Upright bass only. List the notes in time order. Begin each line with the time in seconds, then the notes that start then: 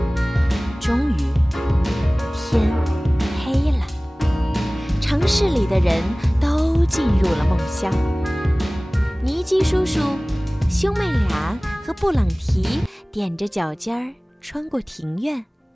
Already playing: A#1
0.85 C#2
1.70 A#1
2.53 D#2
3.54 C#2
4.22 A#1
4.89 G#1
5.22 A#1
6.24 C#2
7.09 A#1
7.92 D#2
8.94 C#2
9.61 A#1
10.29 G#1
10.62 A#1
11.63 C#2
12.49 A#1